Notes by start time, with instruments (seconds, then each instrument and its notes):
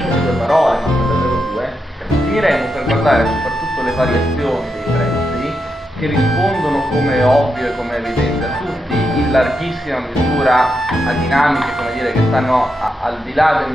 Already playing: bandoneon G5
0.04 grand piano E2
0.10 grand piano F2 C3 F3 A3 F4, double bass F2, string section C4 F4 A4, bandoneon F5
0.48 bandoneon D5
0.85 double bass C2, grand piano C2 C3 F3 A3 F4, string section C4 F4 A4, bandoneon C5
1.10 double bass F2, grand piano F2 C3 F3 A3 F4, string section C4 F4 A4
2.10 double bass D2, grand piano D2 D3 F3 A3 E4, string section D4 E4 F4, bandoneon E5
2.50 bandoneon F5
2.86 double bass A1, grand piano A1 A2 D3 F3 A3 E4, string section D4 E4 F4, bandoneon G5
2.94 bandoneon F5
3.00 bandoneon G5
3.11 double bass D2, grand piano D2 D3 F3 A3 E4, string section D4 E4 F4
3.25 bandoneon A5
3.86 double bass D2, bandoneon G#5
3.93 grand piano C#2
3.99 grand piano D2
4.05 grand piano D#2
4.11 grand piano E2 E3 G#3 B3 G#4, double bass E2, string section B3 E4 G#4
4.38 bandoneon E5
4.86 grand piano B1 B2 E3 G#3 B3 G#4, double bass B1, string section B3 E4 G#4
5.12 grand piano E2 E3 G#3 B3 G#4, double bass E2, string section B3 E4 G#4
5.89 double bass G1
5.96 grand piano F#1
6.01 grand piano G1
6.07 grand piano G#1
6.14 grand piano A1 A2 E3 B3 C4 A4, double bass A1, string section B3 C4 A4, bandoneon G5
6.53 bandoneon A5
6.90 grand piano E1 E2 E3 B3 C4 A4, double bass E1, string section B3 C4 A4, bandoneon G5
7.16 grand piano A1 A2 E3 B3 C4 A4, double bass A1, string section B3 C4 A4
7.29 bandoneon G5
7.55 bandoneon F5
7.91 bandoneon E5
8.04 bandoneon F5
8.16 double bass D2, grand piano D2 D3 F3 A3 D4 A4, string section D4 F4 A4
8.41 bandoneon G5
8.53 bandoneon A5
8.66 bandoneon F5
8.90 grand piano A1 A2 F3 A3 D4 A4, double bass A1, string section D4 F4 A4, bandoneon G5
9.16 grand piano D2 D3 F3 A3 D4 A4, double bass D2, string section D4 F4 A4
9.41 bandoneon F5
10.15 double bass E2, grand piano E2 E3 A3 C4 A4, string section C4 E4 A4
10.20 bandoneon G5
10.57 bandoneon A5
10.91 double bass E2, grand piano E2 E3 A3 C4 A4, string section C4 E4 A4, bandoneon G#5
11.15 double bass E2, grand piano E2 E3 G#3 B3 G#4, string section B3 E4 G#4
11.30 bandoneon G#5
11.54 bandoneon F5
12.15 grand piano A1 A2 E3 A3 C4 A4, double bass A1, string section C4 E4 A4, bandoneon E5